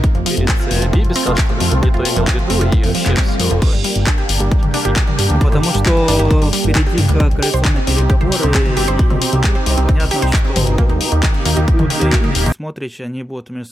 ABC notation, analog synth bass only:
X:1
M:4/4
L:1/16
Q:1/4=134
K:Cdor
V:1 name="Analog synth bass" clef=bass
z F,,, z F,,, z2 F,,, F,,, z F,,, z F,,, z2 F,, C,, | z F,,, z F,,, z2 F,,, F,,, z F,,, z F,,, z2 F,, F,,, | z G,,, z G,,, z2 G,,, G,,, z G,,, z G,,, z2 G,, D,, | z G,,, z G,,, z2 G,,, G,,, z G,,, z G,,, z2 G,, D,, |
z C,, z C,, z2 C,, C,, z C,, z C,, z2 G,,, G,,, | z C,, z C,, z2 C,, C,, z C,, z C,, z2 G,,, G,,, | z E,, z E,, z2 E,, E,, z E,, z E,, z2 E,,, B,,, |]